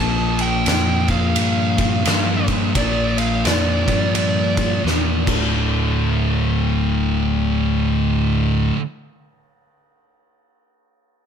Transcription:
Already playing: picked electric bass A#1, distorted electric guitar A#2 F3
0.00 distorted electric guitar A#3, lead electric guitar A5
0.39 lead electric guitar G5, ride
0.66 picked electric bass F2, snare, ride
1.07 distorted electric guitar A#2 F3 A#3, lead electric guitar F5, kick, ride
1.36 picked electric bass G2, ride
1.78 distorted electric guitar A#2 F3 A#3, kick, ride
2.05 picked electric bass G2, distorted electric guitar A#2 F3 A#3, snare, ride
2.48 kick, ride
2.75 picked electric bass A#1, distorted electric guitar A#2 F3 A#3, lead electric guitar D5, kick, ride
3.18 lead electric guitar F5, ride
3.45 picked electric bass F2, lead electric guitar D5, snare, ride
3.86 picked electric bass G2, distorted electric guitar A#2 F3 A#3, kick, ride
4.14 picked electric bass G2, lead electric guitar D5, ride
4.56 distorted electric guitar A#2 F3 A#3, kick, ride
4.83 picked electric bass E2, distorted electric guitar A#2 F3 A#3, snare
5.26 picked electric bass D1, distorted electric guitar D2 A2 D3, kick, crash

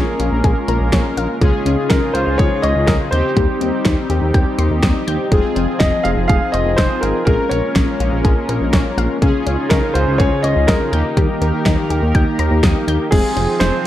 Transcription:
Already playing: analog synth pad G#3 A#3 C#4, synth pluck C#4, analog polysynth C#4 F4 A#4, grand piano G#4
0.20 analog synth bass A#1, synth pluck F4, closed hi-hat
0.32 analog synth bass A#1
0.44 analog synth bass A#1, synth pluck G#4, kick, closed hi-hat
0.68 analog synth bass A#1, synth pluck A#4, closed hi-hat
0.81 analog synth bass A#1
0.93 analog synth bass A#1, synth pluck C#5, kick, snare, closed hi-hat
1.17 analog synth bass A#1, synth pluck F5, closed hi-hat
1.41 analog synth bass C#2, analog synth pad C#3 D#4 F4, synth pluck G#3, analog polysynth C#4 F4 G#4, kick, closed hi-hat
1.66 analog synth bass C#2, synth pluck C#4, closed hi-hat
1.89 analog synth bass C#2, synth pluck D#4, grand piano A#4, kick, snare, closed hi-hat
2.14 analog synth bass C#2, synth pluck F4, grand piano C5, closed hi-hat
2.27 analog synth bass C#2
2.38 analog synth bass C#2, synth pluck G#4, grand piano C#5, kick, closed hi-hat
2.62 analog synth bass C#2, synth pluck C#5, grand piano D#5, closed hi-hat
2.76 analog synth bass C#2
2.86 analog synth bass C#2, grand piano A#4, synth pluck D#5, kick, snare, closed hi-hat
3.11 analog synth bass D#2, analog synth pad G3 C4, analog polysynth C4 D#4 G4, grand piano C5, synth pluck G6, closed hi-hat
3.37 analog synth bass D#2, synth pluck G3, kick, closed hi-hat
3.61 analog synth bass D#2, synth pluck C4, closed hi-hat
3.85 analog synth bass D#2, synth pluck D#4, kick, snare, closed hi-hat
4.10 analog synth bass D#2, synth pluck G4, closed hi-hat
4.22 analog synth bass D#2
4.34 analog synth bass D#2, synth pluck G5, kick, closed hi-hat
4.58 analog synth bass D#2, synth pluck C6, closed hi-hat
4.71 analog synth bass D#2
4.83 analog synth bass D#2, synth pluck D#6, kick, snare, closed hi-hat
5.07 analog synth bass D#2, synth pluck G6, closed hi-hat
5.32 analog synth bass F1, analog synth pad F3 G#4, synth pluck G#3, analog polysynth C4 F4 G#4, kick, closed hi-hat
5.56 analog synth bass F1, synth pluck C4, closed hi-hat
5.79 analog synth bass F1, synth pluck D#4, grand piano D#5, kick, snare, closed hi-hat
6.03 analog synth bass F1, synth pluck F4, grand piano F5, closed hi-hat
6.17 analog synth bass F1
6.28 analog synth bass F1, synth pluck G#4, grand piano F5, kick, closed hi-hat
6.52 analog synth bass F1, synth pluck C5, grand piano D#5, closed hi-hat
6.66 analog synth bass F1
6.76 analog synth bass F1, grand piano C5, synth pluck D#5, kick, snare, closed hi-hat
7.01 analog synth bass G#1, grand piano A#4, synth pluck F5, closed hi-hat
7.25 analog synth bass A#1, analog synth pad G#3 A#3 C#4, synth pluck G#3, analog polysynth C#4 F4 A#4, grand piano A#4, kick, closed hi-hat
7.49 analog synth bass A#1, synth pluck A#3, grand piano C#5, closed hi-hat
7.76 analog synth bass A#1, synth pluck C#4, kick, snare, closed hi-hat
8.00 analog synth bass A#1, synth pluck F4, closed hi-hat
8.12 analog synth bass A#1
8.24 analog synth bass A#1, synth pluck G#4, kick, closed hi-hat
8.49 analog synth bass A#1, synth pluck A#4, closed hi-hat
8.61 analog synth bass A#1
8.73 analog synth bass A#1, synth pluck C#5, kick, snare, closed hi-hat
8.98 analog synth bass A#1, synth pluck F5, closed hi-hat
9.22 analog synth bass C#2, analog synth pad C#3 C#4 D#4 F4, synth pluck G#3, analog polysynth C#4 F4 G#4, kick, closed hi-hat
9.46 analog synth bass C#2, synth pluck C#4, closed hi-hat
9.69 analog synth bass C#2, synth pluck D#4, grand piano A#4, kick, snare, closed hi-hat
9.94 analog synth bass C#2, synth pluck F4, grand piano C5, closed hi-hat
10.07 analog synth bass C#2
10.18 analog synth bass C#2, synth pluck G#4, grand piano C#5, kick, closed hi-hat
10.43 analog synth bass C#2, synth pluck C#5, grand piano D#5, closed hi-hat
10.56 analog synth bass C#2
10.67 analog synth bass C#2, grand piano A#4, synth pluck D#5, kick, snare, closed hi-hat
10.91 analog synth bass D#2, analog synth pad D#3 G4 A#4, analog polysynth A#3 D#4 G4, grand piano A#4, synth pluck G6, closed hi-hat
11.17 analog synth bass D#2, synth pluck G3, kick, closed hi-hat
11.41 analog synth bass D#2, synth pluck A#3, closed hi-hat
11.66 analog synth bass D#2, synth pluck D#4, kick, snare, closed hi-hat
11.90 analog synth bass D#2, synth pluck G4, closed hi-hat
12.02 analog synth bass D#2
12.15 analog synth bass D#2, synth pluck G5, kick, closed hi-hat
12.39 analog synth bass D#2, synth pluck A#5, closed hi-hat
12.51 analog synth bass D#2
12.63 analog synth bass D#2, synth pluck D#6, kick, snare, closed hi-hat
12.88 analog synth bass D#2, synth pluck G6, closed hi-hat
13.11 analog synth bass F1, analog synth pad F3 C4 D#4 G#4, synth pluck G#3, analog polysynth C4 F4 G#4, grand piano G#4, kick, closed hi-hat, crash
13.37 analog synth bass F1, synth pluck C4, closed hi-hat
13.60 analog synth bass F1, synth pluck D#4, grand piano C5, snare, closed hi-hat

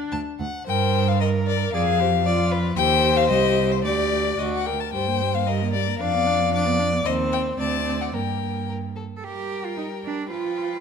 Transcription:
Already playing: viola D4, violin D5
0.12 cello D2, violin A5
0.40 cello D2, violin F#5
0.67 cello G2, viola A#4, violin C5 G5
1.08 violin F5
1.20 violin A#4 D#5, viola A#4
1.47 violin D5
1.73 cello F2, viola G#4, violin D5 F5
2.00 viola G4, violin C5
2.25 viola F4, violin D5
2.51 violin B4
2.76 cello D#2, viola G4, violin C5 G5
3.17 violin F5
3.30 cello C2, viola G4, violin D#5
3.72 violin C5
3.84 cello D2, viola G4, violin D5
4.39 cello D2, viola F#4, violin D#5
4.54 violin F#5
4.66 viola A#4, violin G5
4.80 violin A5
4.93 cello G2, viola G3, violin C5 G5
5.07 viola A#3
5.21 viola G3
5.34 viola A#3, violin F5
5.47 viola G3, violin A#4 D#5
5.61 viola A#3
5.73 viola G3, violin D5
5.87 viola A#3
5.99 cello F2, viola D4, violin D5 F5
6.14 viola B3
6.27 viola D4
6.40 viola B3
6.53 viola D4, violin D5
6.66 viola B3
6.79 viola D4
6.92 viola B3
7.06 cello D#2, viola C4, violin C5 D#5
7.33 violin G5
7.59 cello D2, viola C4, violin D5 A5
8.01 violin F#5
8.13 cello G2, viola A#3, violin A#4 G5
8.69 violin A#4
8.96 violin A4
9.17 cello A4
9.23 viola G3, cello G4, violin A#4 G5
9.65 cello F4
9.78 cello D#4
10.05 cello D4
10.30 viola F3, cello F4, violin B4 G5

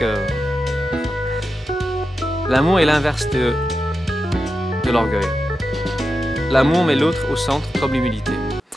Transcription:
Already playing: tonewheel organ G#1 C#5
0.15 ride
0.28 tonewheel organ C#2 B4, kick, ride
0.67 hi-hat pedal, ride
0.90 tonewheel organ C#2, hollow-body jazz guitar B3 E4 G#4
1.04 tonewheel organ G#1, kick, ride
1.42 hi-hat pedal, ride
1.66 tonewheel organ G#1 F#4, ride
1.80 tonewheel organ F#1, kick, ride
2.18 hi-hat pedal, ride
2.22 tonewheel organ E4
2.45 tonewheel organ G#4
2.55 tonewheel organ A1, kick, ride
2.81 hollow-body jazz guitar F#3 C#4 E4 A4
2.94 hi-hat pedal, ride
3.19 tonewheel organ G#4, ride
3.32 tonewheel organ C#2 A4, kick, ride
3.69 tonewheel organ E2, hi-hat pedal, ride
3.94 ride
4.07 tonewheel organ F#2 G#4, kick, ride
4.24 tonewheel organ F4
4.32 hollow-body jazz guitar F#3 C#4 E4 A4, tonewheel organ F#4, kick, ride
4.46 hi-hat pedal
4.72 tonewheel organ A4
4.83 tonewheel organ C#2 B4, hollow-body jazz guitar B3 E4 G#4, kick, ride
5.22 tonewheel organ C#5, hi-hat pedal, ride
5.50 tonewheel organ A4
5.60 tonewheel organ G#1 B4, kick, ride
5.73 snare
5.85 snare
5.98 hollow-body jazz guitar B3 E4 G#4, tonewheel organ C#5, hi-hat pedal, ride
6.22 ride
6.35 tonewheel organ C#2 B4, kick, ride
6.61 hollow-body jazz guitar B3 E4 G#4
6.73 tonewheel organ G#2, hi-hat pedal, ride
6.99 ride
7.12 tonewheel organ G#1, kick, ride
7.51 hi-hat pedal, ride
7.74 tonewheel organ F#1 C5, snare, ride
7.88 tonewheel organ G#1
8.26 hollow-body jazz guitar F#3 C4 D#4, tonewheel organ G#4, hi-hat pedal, ride
8.50 tonewheel organ F#4, ride

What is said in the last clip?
Euh. L'amour est l'inverse de, de l'orgueil. L'amour met l'autre au centre comme l'humilité.